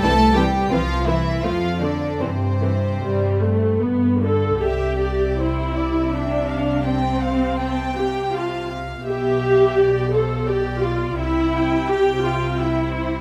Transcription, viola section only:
\new Staff \with { instrumentName = "Viola section" } { \time 3/4 \key c \major \tempo 4 = 82 <e c'>8 <e c'>8 <e c'>8 <e c'>8 <a c'>8 <a c'>8 | <e c'>8 <e c'>8 g8 a8 b8 <d a'>8 | g'4 e'4 d'4 | c'4. g'8 f'8 r8 |
g'4. a'8 g'8 f'8 | e'4 g'8 f'8 e'4 | }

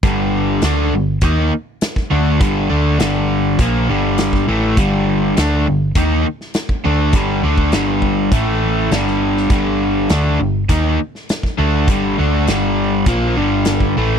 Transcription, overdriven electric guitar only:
\new Staff \with { instrumentName = "Overdriven electric guitar" } { \clef bass \time 4/4 \key g \minor \tempo 4 = 101 <g, d g>4 <d a d'>8 <g, d>8 <ees bes ees'>8 r4 <d a d'>8 | <g, d g>8 <d a d'>8 <g, d g>4 <bes, f bes>8 <g, d g>4 <a, e a>8 | <g, d g>4 <d a d'>8 <g, d>8 <ees bes ees'>8 r4 <d a d'>8 | <g, d g>8 <d a d'>8 <g, d g>4 <a, e a>4 <g, d g>4 |
<g, d g>4 <d a d'>8 <g, d>8 <ees bes ees'>8 r4 <d a d'>8 | <g, d g>8 <d a d'>8 <g, d g>4 <bes, f bes>8 <g, d g>4 <a, e a>8 | }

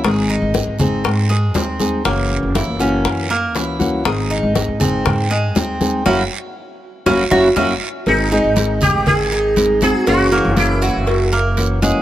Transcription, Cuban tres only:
\new Staff \with { instrumentName = "Cuban tres" } { \time 4/4 \key aes \major \tempo 4 = 120 aes'8 ees'4 c'4 aes8 c'4 | bes4 fes'8 des'4 bes8 fes'4 | aes'8 ees'4 c'4 aes8 c'4 | <des' fes' ges'>8 r4. <des' fes' ges'>8 <des' fes' ges'>8 <des' fes' ges'>8 r8 |
r8 ees'4 aes'4 ees'4 ges'8 | ges'8 bes4 ges'4 bes4 aes8 | }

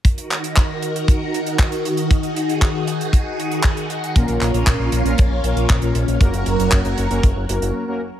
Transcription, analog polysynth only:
\new Staff \with { instrumentName = "Analog polysynth" } { \time 4/4 \key ees \minor \tempo 4 = 117 r1 | r1 | <bes, bes des' f' bes'>8. <bes, bes des' f' bes'>4 <bes, bes des' f' bes'>16 r8 <bes, bes des' f' bes'>8. <bes, bes des' f' bes'>16 r8 | <bes des' ges' bes'>8. <bes des' ges' bes'>4 <bes des' ges' bes'>16 r8 <bes des' ges' bes'>8. <bes des' ges' bes'>16 r8 | }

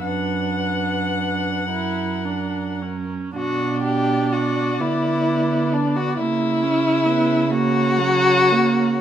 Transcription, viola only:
\new Staff \with { instrumentName = "Viola" } { \time 6/8 \key b \minor \tempo 4. = 41 d'4. e'8 d'8 cis'8 | d'4. b4. | ais8 cis'8 b8 ais8 fis8 ais8 | }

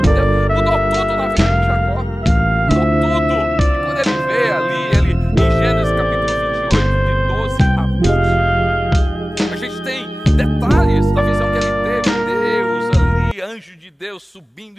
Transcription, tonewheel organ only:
<<
  \new Staff \with { instrumentName = "Tonewheel organ" } { \time 6/8 \key g \dorian \tempo 4. = 45 f'2. | e''2. | g''2.~ | g''2. |
f'2. | }
  \new Staff \with { instrumentName = "Tonewheel organ" } { \clef bass \time 6/8 \key g \dorian <g bes>2. | <c f>2. | <b, c>2. | <aes ees'>2. |
<bes, bes>2. | }
>>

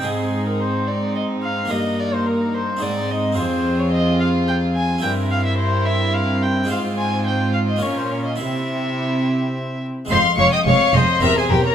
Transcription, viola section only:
\new Staff \with { instrumentName = "Viola section" } { \time 3/4 \key aes \lydian \tempo 4 = 108 c'2. | bes2 c'4~ | \key f \minor c'2. | c'2.~ |
c'2 des'4 | c'2~ c'8 r8 | aes8 aes8 aes8 aes8 c'8 c'8 | }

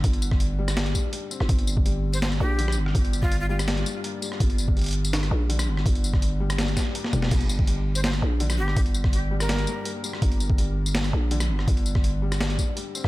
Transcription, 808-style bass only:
\new Staff \with { instrumentName = "808-style bass" } { \clef bass \time 4/4 \key g \minor \tempo 4 = 165 g,,2~ g,,8 r4 r16 g,,16 | g,,2~ g,,8 bes,,4 g,,8 | g,,2~ g,,8 r4. | g,,2~ g,,8 bes,,4 g,,8 |
g,,2~ g,,8 r4 f,,8 | g,,2~ g,,8 bes,,4 g,,8 | g,,2~ g,,8 r4. | g,,2~ g,,8 bes,,4 g,,8 |
g,,2~ g,,8 r4. | }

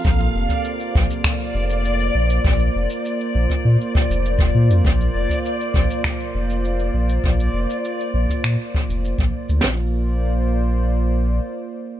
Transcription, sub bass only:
\new Staff \with { instrumentName = "Sub bass" } { \clef bass \time 4/4 \key bes \major \tempo 4 = 100 bes,,8 f,,16 r8. bes,,16 r8. f,,4 bes,,8 | bes,,8 f,,16 r8. bes,,16 r16 bes,16 r8 f,,8 f,,16 bes,16 f,16 | bes,,8 f,,16 r8. bes,,16 r8. f,,4 bes,,8 | bes,,8 f,,16 r8. bes,,16 r16 bes,16 r8 f,,8 bes,,16 r16 d,16 |
bes,,2. r4 | }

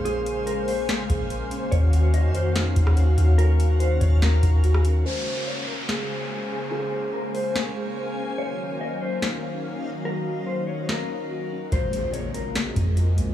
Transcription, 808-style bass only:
\new Staff \with { instrumentName = "808-style bass" } { \clef bass \time 4/4 \key bes \minor \tempo 4 = 144 bes,,2~ bes,,8 bes,,4 r8 | ees,4~ ees,16 f,4~ f,16 ees,4 ees,8~ | ees,4. ees,4 ees,4. | r1 |
r1 | r1 | r1 | bes,,2~ bes,,8 f,4 bes,,8 | }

